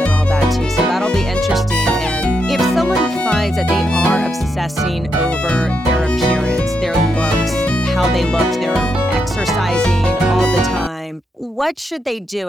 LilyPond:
<<
  \new Staff \with { instrumentName = "Fiddle" } { \time 3/4 \key b \mixolydian \tempo 4 = 165 dis''8 cis''8 b'8 a'8 gis'8 b'8 | ais'8 cis''8 r8 b''8 ais''8 g''8 | fis''8 e''8 dis''8 cis''8 dis''8 fis''8 | e''8 fis''8 gis''8 a''8 gis''8. r16 |
r2 fis''8 e''8 | dis''8 fis'8 b'8 dis''8 dis''8 b'8 | cis''4 fis''8 dis''8 e''8 cis''8 | dis''8 cis''8 b'8 a'8 b'8 cis''8 |
dis''8 cis''8 b'8 a'8 gis'8 b'8 | ais'8 cis''8 r8 b''8 ais''8 g''8 | }
  \new Staff \with { instrumentName = "Mandolin" } { \time 3/4 \key b \mixolydian r4 <b fis' dis'' b''>16 r8. <b fis' dis'' b''>16 r8. | r4 <ais fis' cis'' fis''>16 r8. <ais fis' cis'' fis''>16 r8. | r4 <b fis' dis'' b''>16 r8. <b fis' dis'' b''>16 r8. | r4 <b e' b' gis''>16 r8. <b e' b' gis''>16 r8. |
r4 <a fis' d'' fis''>16 r8. <a fis' d'' fis''>16 r8. | r4 <b fis' dis'' b''>16 r8. <b fis' dis'' b''>16 r8. | r4 <a e' cis'' a''>16 r8. <a e' cis'' a''>16 r8. | r4 <b fis' dis'' b''>16 r8. <b fis' dis'' b''>16 r8. |
r4 <b fis' dis'' b''>16 r8. <b fis' dis'' b''>16 r8. | r4 <ais fis' cis'' fis''>16 r8. <ais fis' cis'' fis''>16 r8. | }
  \new Staff \with { instrumentName = "Five-string banjo" } { \time 3/4 \key b \mixolydian r4 <b dis' fis'>8 r8 <b dis' fis'>8 r8 | r4 <ais cis' fis'>8 r8 <ais cis' fis'>8 r8 | r4 <b dis' fis'>8 r8 <b dis' fis'>8 r8 | r4 <b e'>8 r8 <b e'>8 r8 |
r2. | r2. | r2. | r2. |
b8 a'8 dis'8 fis'8 a'8 b8 | ais8 fis'8 ais8 fis'8 ais8 cis'8 | }
  \new Staff \with { instrumentName = "Steel-string acoustic guitar" } { \time 3/4 \key b \mixolydian << { r4 <fis b dis' fis'>8 <dis' fis'>8 <fis b dis' fis'>4 | r2. | r4 <fis b dis' fis'>8 <dis' fis'>8 <fis b dis' fis'>8 <dis' fis'>8 | r4 <e gis b e'>8 <b e'>8 <e gis b e'>8 <b e'>8 |
r2. | r4 <fis b dis' fis'>8 <dis' fis'>8 <fis b dis' fis'>8 <dis' fis'>8 | r4 <e a cis' e'>8 <cis' e'>8 <e a cis' e'>8 <cis' e'>8 | r4 <fis b dis' fis'>8 <dis' fis'>8 <fis b dis' fis'>4 |
r2. | r4 <fis ais cis' fis'>8 <cis' fis'>8 <fis ais cis' fis'>4 | } \\ { fis,2 r4 | fis,4 gis,4 ais,4 | b,2 r4 | e,2 r4 |
d4 gis,4 cis4 | b,2 r4 | a,2 r4 | b,2 r4 |
fis,4 a,4 gis,4 | fis,2 r4 | } >> }
  \new Staff \with { instrumentName = "Upright bass" } { \clef bass \time 3/4 \key b \mixolydian fis,,2. | fis,,4 gis,,4 ais,,4 | b,,2. | e,2. |
d,4 d,4 cis,4 | b,,4 cis,4 b,,4 | a,,4 gis,,4 a,,4 | b,,2. |
fis,,4 a,,4 gis,,4 | fis,,4 gis,,4 ais,,4 | }
>>